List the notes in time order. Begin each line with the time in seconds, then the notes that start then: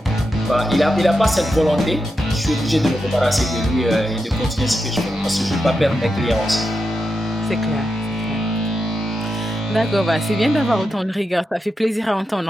0.05 A1 A2, kick, closed hi-hat
0.18 kick, closed hi-hat
0.32 A1 A2, kick
0.45 A1 A2, closed hi-hat
0.59 closed hi-hat
0.72 G1 G2, snare, closed hi-hat
0.98 closed hi-hat
1.12 closed hi-hat
1.24 E2 E3, kick, closed hi-hat
1.52 F2 F3, kick, closed hi-hat
1.78 A1 A2, snare, closed hi-hat
2.05 closed hi-hat
2.17 A1 A2, kick, closed hi-hat
2.30 kick, closed hi-hat
2.44 A1 A2, kick, closed hi-hat
2.58 A1 A2, closed hi-hat
2.71 closed hi-hat
2.85 G1 G2, snare, closed hi-hat
2.98 closed hi-hat
3.11 closed hi-hat
3.24 closed hi-hat
3.38 E2 E3, kick, closed hi-hat
3.64 F2 F3, kick, snare, closed hi-hat
3.91 A1 A2, snare, closed hi-hat
4.18 closed hi-hat
4.31 A1 A2, kick, closed hi-hat
4.44 kick, closed hi-hat
4.58 A1 A2, kick
4.71 A1 A2, closed hi-hat
4.85 closed hi-hat
4.97 G1 G2, snare, closed hi-hat
5.24 closed hi-hat
5.37 closed hi-hat
5.50 E2 E3, snare
5.65 snare
5.76 F2 F3, high tom
5.90 G2 G3, high tom
6.04 mid tom
6.17 E2 E3, mid tom
6.30 A1 A2 E3, kick, crash
6.34 A3